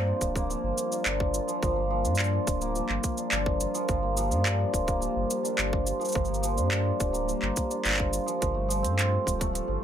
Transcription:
0.00 0.13 G2 medium
0.00 0.20 F3 medium
0.00 9.84 G3 medium
0.00 0.35 A#3 medium
0.00 2.94 C4 medium
0.00 0.91 D4 medium
0.00 3.85 F4 medium
0.00 0.94 G4 medium
0.00 8.38 A#4 medium
0.07 1.34 F4 medium
0.21 0.55 D1 medium
0.21 0.49 F3 medium
0.21 kick medium
0.21 shaker medium
0.36 1.76 A#3 loud
0.36 kick loud
0.36 shaker soft
0.50 1.04 F3 medium
0.50 shaker soft
0.63 0.72 G1 loud
0.78 shaker medium
0.92 2.04 D4 medium
0.92 shaker soft
1.05 1.40 G1 medium
1.05 1.46 F3 medium
1.05 clap loud
1.05 shaker soft
1.20 kick loud
1.34 2.33 F4 medium
1.34 shaker medium
1.48 1.61 F3 medium
1.48 shaker soft
1.62 2.06 G1 loud
1.62 1.89 F3 medium
1.62 kick loud
1.62 shaker soft
1.76 2.61 A#3 medium
1.90 2.17 F3 medium
2.04 2.39 G2 medium
2.04 3.17 D4 medium
2.04 shaker soft
2.15 2.46 F3 medium
2.15 clap loud
2.15 shaker soft
2.19 shaker soft
2.24 shaker soft
2.33 3.60 F4 medium
2.47 2.81 D1 loud
2.47 2.74 F3 medium
2.47 kick loud
2.47 shaker medium
2.61 4.02 A#3 loud
2.61 shaker soft
2.75 3.31 F3 medium
2.75 shaker soft
2.89 2.98 G1 medium
2.89 clap soft
3.04 kick medium
3.04 shaker medium
3.18 4.30 D4 medium
3.18 shaker soft
3.32 3.66 G1 medium
3.32 3.73 F3 medium
3.32 clap medium
3.32 shaker soft
3.46 kick loud
3.61 4.59 F4 medium
3.61 shaker medium
3.74 3.87 F3 medium
3.74 shaker soft
3.88 4.32 G1 loud
3.88 4.16 F3 medium
3.88 8.37 G4 medium
3.88 kick loud
3.88 shaker soft
4.03 4.86 A#3 medium
4.17 4.44 F3 loud
4.17 shaker medium
4.30 4.65 G2 medium
4.30 5.43 D4 medium
4.30 shaker soft
4.46 4.71 F3 medium
4.46 clap medium
4.46 shaker soft
4.59 5.85 F4 medium
4.72 5.07 D1 loud
4.72 4.99 F3 medium
4.72 kick medium
4.72 shaker medium
4.87 6.28 A#3 medium
4.87 kick loud
4.87 shaker soft
5.00 5.56 F3 medium
5.00 shaker soft
5.16 5.25 G1 loud
5.31 shaker medium
5.43 6.56 D4 medium
5.43 shaker soft
5.57 5.92 G1 medium
5.57 5.98 F3 medium
5.57 clap loud
5.57 shaker soft
5.73 kick loud
5.85 6.84 F4 medium
5.85 shaker medium
6.00 6.13 F3 medium
6.00 shaker soft
6.05 shaker soft
6.08 shaker soft
6.12 6.59 G1 loud
6.12 6.41 F3 medium
6.12 kick loud
6.12 shaker soft
6.25 7.12 A#3 medium
6.25 shaker soft
6.34 shaker soft
6.43 6.70 F3 loud
6.43 shaker medium
6.57 6.91 G2 medium
6.57 7.70 D4 medium
6.57 shaker soft
6.71 6.98 F3 medium
6.71 clap medium
6.71 shaker soft
6.85 8.13 F4 medium
6.99 7.34 D1 loud
6.99 7.26 F3 medium
6.99 kick loud
6.99 shaker medium
7.13 8.60 A#3 medium
7.13 shaker soft
7.27 7.83 F3 medium
7.27 shaker soft
7.42 7.51 G1 medium
7.42 clap soft
7.56 kick medium
7.56 shaker medium
7.70 9.84 D4 medium
7.70 shaker soft
7.84 8.19 G1 medium
7.84 8.25 F3 medium
7.84 clap soft
7.84 shaker soft
7.87 clap medium
7.89 clap medium
7.92 clap medium
7.94 clap medium
7.96 kick loud
7.96 clap medium
8.13 9.10 F4 medium
8.13 shaker medium
8.26 8.39 F3 medium
8.26 shaker soft
8.41 8.85 G1 loud
8.41 8.67 F3 medium
8.41 9.84 F4 medium
8.41 9.84 A4 medium
8.41 kick loud
8.41 closed hi-hat soft
8.41 shaker soft
8.54 9.39 A3 medium
8.69 9.24 F3 medium
8.69 shaker medium
8.83 9.18 G2 medium
8.83 9.84 C4 medium
8.83 closed hi-hat soft
8.83 shaker soft
8.99 clap medium
8.99 closed hi-hat soft
8.99 shaker soft
9.11 9.84 F4 medium
9.26 9.61 D1 medium
9.26 9.52 F3 medium
9.26 kick medium
9.26 shaker medium
9.39 9.84 A3 medium
9.39 kick medium
9.39 closed hi-hat medium
9.39 shaker soft
9.53 9.66 F3 medium
9.53 closed hi-hat soft
9.53 shaker soft
9.68 9.77 G1 loud
9.68 9.84 F3 medium

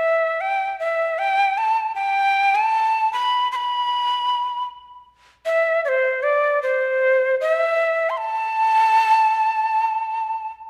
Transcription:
0.00 0.42 E5 medium
0.41 0.79 G5 medium
0.80 1.20 E5 medium
1.19 1.59 G5 medium
1.58 1.95 A5 medium
1.95 2.57 G5 medium
2.55 3.12 A5 medium
3.13 3.48 B5 medium
3.52 4.64 B5 medium
3.52 3.57 C6 medium
5.46 5.81 E5 medium
5.85 6.24 C5 medium
5.85 5.89 D5 medium
6.23 6.62 D5 medium
6.63 7.36 C5 medium
7.41 8.11 E5 medium
8.10 8.19 C6 medium
8.18 10.51 A5 loud

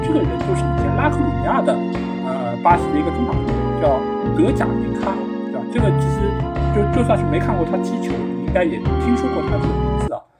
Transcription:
0.00 0.22 B1 loud
0.00 0.77 F3 medium
0.00 0.77 B3 medium
0.00 0.77 C#4 medium
0.00 0.77 F4 medium
0.00 0.22 A4 loud
0.00 0.77 A4 medium
0.00 0.79 A4 medium
0.00 0.78 E5 medium
0.00 0.77 B5 medium
0.24 2.14 F4 loud
0.24 cajon bass medium
0.39 0.73 C#2 medium
0.39 cajon slap loud
0.39 tambourine medium
0.76 1.43 F#1 medium
0.76 1.42 F#3 medium
0.76 2.68 F#3 medium
0.76 1.43 A#3 medium
0.76 1.43 C#4 medium
0.76 1.44 F4 medium
0.76 3.45 F5 medium
0.76 2.68 A#5 medium
0.76 cajon bass loud
0.76 cajon slap soft
0.80 1.44 A#4 medium
1.54 2.48 F#3 medium
1.54 2.48 A#3 medium
1.54 2.49 C#4 medium
1.54 2.49 F4 medium
1.58 2.50 A#4 medium
1.93 cajon slap loud
1.93 tambourine medium
2.68 3.23 D#2 loud
2.68 3.46 G3 medium
2.68 3.47 C#4 medium
2.68 3.47 D#4 medium
2.68 3.48 F4 medium
2.68 3.47 G4 medium
2.68 3.30 G4 medium
2.68 3.47 C6 medium
2.68 cajon bass loud
2.73 2.79 A#4 medium
2.79 3.51 C5 medium
3.32 3.45 A#1 medium
3.32 4.98 G#4 medium
3.32 cajon bass medium
3.46 3.81 B1 medium
3.46 4.12 A3 medium
3.46 4.24 A3 medium
3.46 4.12 B3 medium
3.46 4.13 D4 medium
3.46 4.13 F#4 medium
3.46 4.24 D5 medium
3.46 4.24 B5 medium
3.46 cajon slap loud
3.46 tambourine medium
3.50 3.57 A#4 medium
3.57 4.17 B4 medium
3.86 cajon bass medium
3.86 cajon slap soft
4.23 4.90 A#1 medium
4.23 4.56 G#3 medium
4.23 4.57 A#3 medium
4.23 4.57 C#4 medium
4.23 4.58 F4 medium
4.23 5.76 G#4 medium
4.23 5.76 C#5 medium
4.23 5.76 A#5 medium
4.27 4.58 A#4 loud
4.48 cajon bass medium
4.61 5.55 G#3 medium
4.61 5.56 A#3 medium
4.61 5.56 C#4 medium
4.61 5.57 F4 medium
4.65 5.57 A#4 medium
5.00 cajon slap loud
5.00 tambourine medium
5.76 6.11 C#2 loud
5.76 6.93 F3 medium
5.76 6.93 B3 medium
5.76 6.94 C#4 medium
5.76 8.83 F4 medium
5.76 6.92 A4 medium
5.76 6.38 A4 loud
5.76 6.95 A4 medium
5.76 6.94 E5 medium
5.76 6.92 B5 medium
5.76 cajon bass loud
6.18 6.37 B1 medium
6.40 8.29 F4 loud
6.40 cajon bass medium
6.55 6.88 C#2 medium
6.55 cajon slap loud
6.55 tambourine medium
6.93 7.59 F#1 medium
6.93 7.58 F#3 medium
6.93 8.84 F#3 medium
6.93 7.59 A#3 medium
6.93 7.59 C#4 medium
6.93 7.60 F4 medium
6.93 7.60 A#4 medium
6.93 8.84 A#5 medium
6.93 cajon bass loud
6.93 cajon slap soft
7.70 8.64 F#3 medium
7.70 8.64 A#3 medium
7.70 8.64 C#4 medium
7.70 8.65 F4 medium
7.70 8.65 A#4 medium
8.08 cajon slap loud
8.08 tambourine medium
8.48 cajon bass medium
8.84 9.38 D#2 loud
8.84 9.62 D#3 medium
8.84 9.62 G3 medium
8.84 9.63 C4 medium
8.84 9.63 C#4 medium
8.84 9.62 G4 medium
8.84 9.45 G4 loud
8.84 9.62 F5 medium
8.84 9.62 C6 medium
8.84 9.62 C#6 medium
8.84 cajon bass loud
8.88 9.64 F4 medium
9.07 cajon slap soft
9.23 cajon slap soft
9.47 9.60 A#1 loud
9.47 10.08 G#4 medium
9.47 cajon bass loud
9.61 9.96 B1 medium
9.61 10.08 D3 medium
9.61 10.08 F#3 medium
9.61 10.08 A3 medium
9.61 10.08 B3 medium
9.61 10.08 D5 medium
9.61 10.08 B5 medium
9.61 cajon slap loud
9.61 tambourine medium
9.65 10.08 F#4 medium
9.87 cajon slap soft
10.01 cajon bass medium
10.01 cajon slap soft

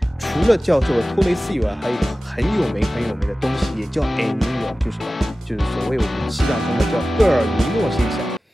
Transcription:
0.02 0.39 E1 medium
0.02 kick loud
0.22 0.50 G3 medium
0.22 0.50 B3 medium
0.22 0.49 E4 medium
0.22 0.49 G4 medium
0.22 closed hi-hat medium
0.32 snare soft
0.42 0.79 E1 medium
0.42 kick loud
0.42 snare loud
0.62 closed hi-hat medium
0.71 snare soft
0.82 1.23 E2 medium
0.82 1.09 G3 medium
0.82 1.09 B3 medium
0.82 1.09 E4 medium
0.82 1.10 G4 medium
0.82 kick loud
1.01 closed hi-hat medium
1.21 1.40 E1 medium
1.21 1.49 G3 medium
1.21 1.49 B3 medium
1.21 1.49 E4 medium
1.21 1.49 G4 medium
1.21 kick loud
1.21 snare loud
1.42 1.61 A1 medium
1.42 closed hi-hat medium
1.62 1.81 D2 medium
1.62 kick loud
1.82 2.09 F#3 medium
1.82 2.09 A3 medium
1.82 2.09 D4 medium
1.82 2.08 A4 medium
1.82 closed hi-hat medium
1.92 snare soft
2.02 2.39 C2 medium
2.02 kick loud
2.02 snare loud
2.21 closed hi-hat medium
2.42 2.82 C2 medium
2.42 2.68 F#3 medium
2.42 2.69 A3 medium
2.42 2.69 D4 medium
2.42 2.69 A4 medium
2.42 kick loud
2.62 closed hi-hat medium
2.82 3.00 D2 medium
2.82 3.08 F#3 medium
2.82 3.08 A3 medium
2.82 3.08 D4 medium
2.82 3.09 A4 loud
2.82 kick loud
2.82 snare loud
3.01 3.20 D2 medium
3.01 closed hi-hat medium
3.22 3.58 C2 medium
3.22 kick loud
3.42 3.69 E3 medium
3.42 3.69 C4 medium
3.42 3.68 E4 medium
3.42 3.68 G4 medium
3.42 closed hi-hat medium
3.53 snare soft
3.62 3.98 C2 loud
3.62 kick loud
3.62 snare loud
3.82 closed hi-hat medium
4.02 4.43 C3 medium
4.02 4.28 E3 medium
4.02 4.29 C4 medium
4.02 4.29 E4 medium
4.02 4.29 G4 medium
4.02 kick medium
4.21 closed hi-hat medium
4.41 4.60 C2 medium
4.41 4.68 E3 medium
4.41 4.68 C4 medium
4.41 4.68 E4 medium
4.41 4.68 G4 medium
4.41 kick loud
4.41 snare loud
4.61 4.80 A#1 medium
4.61 closed hi-hat medium
4.80 4.99 A1 loud
4.80 kick loud
5.01 5.27 E3 medium
5.01 5.27 A3 medium
5.01 5.27 C#4 medium
5.01 5.27 A4 medium
5.01 closed hi-hat medium
5.21 5.57 A#1 medium
5.21 kick loud
5.21 snare loud
5.41 closed hi-hat medium
5.59 5.97 B1 medium
5.59 5.86 F#3 medium
5.59 5.86 B3 medium
5.59 5.86 D4 medium
5.59 5.86 F#4 medium
5.59 kick loud
5.81 closed hi-hat medium
5.99 6.19 B1 medium
5.99 6.26 F#3 medium
5.99 6.26 B3 medium
5.99 6.26 D4 medium
5.99 6.26 F#4 loud
5.99 kick loud
5.99 snare medium
6.20 6.39 D2 medium
6.20 floor tom medium
6.39 6.80 E2 loud
6.39 6.78 G3 loud
6.39 6.80 B3 loud
6.39 6.80 D4 medium
6.39 6.80 E4 loud
6.39 6.81 G4 loud
6.39 kick loud
6.39 crash loud
6.51 closed hi-hat medium
6.60 closed hi-hat medium
6.71 closed hi-hat soft
6.80 6.98 E3 loud
6.80 7.18 G3 medium
6.80 7.00 B3 medium
6.80 7.01 D4 medium
6.80 6.99 E4 medium
6.80 6.98 G4 medium
6.80 kick loud
6.80 snare loud
6.80 closed hi-hat loud
6.90 closed hi-hat soft
6.99 7.19 E2 loud
6.99 7.20 B3 medium
6.99 7.20 D4 medium
6.99 7.19 E4 medium
6.99 7.20 G4 medium
6.99 closed hi-hat medium
7.19 7.56 E2 medium
7.19 7.58 G3 medium
7.19 7.41 B3 medium
7.19 7.42 D4 loud
7.19 7.39 E4 loud
7.19 7.38 G4 loud
7.19 kick loud
7.19 closed hi-hat loud
7.39 7.60 B3 medium
7.39 7.59 D4 medium
7.39 7.60 E4 medium
7.39 7.60 G4 medium
7.39 closed hi-hat medium
7.59 7.95 A1 medium
7.59 7.98 G3 medium
7.59 7.99 B3 medium
7.59 7.99 D4 medium
7.59 7.99 E4 medium
7.59 7.99 G4 medium
7.59 kick loud
7.59 snare loud
7.59 closed hi-hat loud
7.70 closed hi-hat soft
7.79 closed hi-hat medium
7.98 8.17 D2 loud
7.98 8.37 F#3 loud
7.98 8.37 B3 loud
7.98 8.37 D4 loud
7.98 8.37 F#4 loud
7.98 kick loud
7.98 closed hi-hat loud
8.19 closed hi-hat medium
8.30 closed hi-hat soft

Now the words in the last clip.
除了叫这个托雷斯以外，还有一个很很有名很有名的东西，也叫埃尼诺，就是什么？就是所谓我们气象中的叫厄尔尼诺现象。